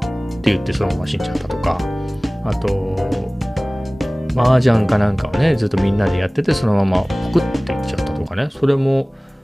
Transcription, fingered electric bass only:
0.02 0.40 A#1 medium
0.46 0.84 C2 medium
0.90 1.15 D2 loud
1.20 1.33 A#1 medium
1.35 1.73 F#1 medium
1.80 2.17 G1 loud
2.24 2.61 A#1 medium
2.68 2.93 G1 medium
2.97 3.10 F1 medium
3.12 3.50 B1 medium
3.57 3.94 C2 loud
4.01 4.38 D#2 medium
4.45 4.70 D2 medium
4.74 4.87 F2 medium
4.89 5.27 E1 medium
5.34 5.53 F1 loud
5.78 5.97 F1 medium
6.07 6.17 F1 medium
6.51 6.61 F1 medium
6.95 7.05 F1 medium
7.10 7.48 A#1 loud
7.54 7.92 C2 medium
7.99 8.27 D2 medium

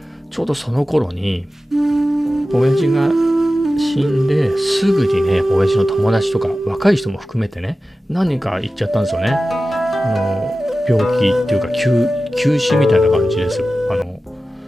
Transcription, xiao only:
1.71 2.44 D4 medium
2.48 2.82 G4 medium
2.81 3.66 E4 medium
3.65 4.03 D4 medium
4.02 4.11 A4 soft
4.09 7.09 G4 medium
8.85 9.11 D5 medium
9.09 9.29 E5 medium
9.29 10.62 E5 medium
10.60 10.70 D5 medium
10.69 10.74 B4 medium
10.69 11.03 D5 medium
11.02 11.45 B4 medium
11.47 11.66 D5 medium
11.68 12.27 D5 medium
12.31 12.73 B4 medium
12.72 13.16 A4 medium
13.15 13.36 G4 medium
13.34 13.53 A4 medium
13.52 14.02 B4 medium
13.52 13.56 D5 medium

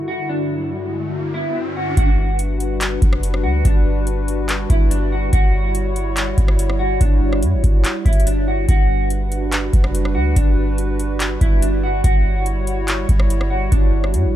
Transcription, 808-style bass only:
1.97 2.98 G1 loud
3.02 3.46 F#1 loud
3.44 3.64 D2 loud
3.65 4.66 G1 loud
4.70 5.30 G1 loud
5.33 6.34 G1 loud
6.38 6.98 G1 loud
7.01 7.44 G1 loud
7.43 7.55 G2 loud
7.53 7.63 G1 loud
7.64 7.84 G1 loud
8.06 8.66 G1 loud
8.69 9.70 G1 loud
9.73 10.17 F#1 loud
10.15 10.35 D2 loud
10.36 11.37 G1 loud
11.41 12.02 G1 loud
12.04 13.05 G1 loud
13.09 13.70 G1 loud
13.72 14.16 G1 loud
14.14 14.26 G2 loud
14.25 14.35 G1 loud

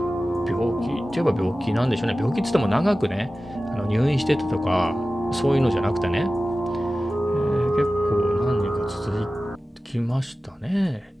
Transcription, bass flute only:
0.00 0.79 F4 medium
0.78 0.87 A#3 medium
0.86 0.96 C#4 medium
0.95 1.06 A#3 medium
1.05 1.15 C#4 medium
1.13 1.21 A#3 medium
1.19 1.28 C#4 medium
1.27 1.38 A#3 medium
1.37 1.47 C#4 medium
1.45 1.55 A#3 medium
1.54 1.63 C#4 medium
1.62 1.69 A#3 medium
1.68 1.77 C#4 medium
1.76 1.86 A#3 medium
1.85 1.94 C#4 medium
1.92 2.02 A#3 medium
2.01 2.10 C#4 medium
2.08 2.18 A#3 medium
2.17 2.26 C#4 medium
2.25 2.93 A#3 medium
4.14 4.76 D#4 medium
4.75 7.11 F4 medium
7.09 9.47 G#4 medium

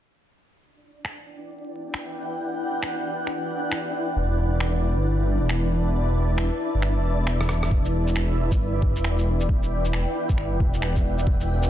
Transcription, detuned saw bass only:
4.16 4.95 E1 loud
4.96 5.39 G1 medium
5.41 6.50 E1 medium
6.74 6.98 G1 medium
6.97 7.71 E1 medium
7.71 8.50 E1 loud
8.51 8.94 G1 medium
8.96 10.06 E1 medium
10.29 10.53 G1 medium
10.52 11.26 E1 medium
11.27 11.69 E1 loud

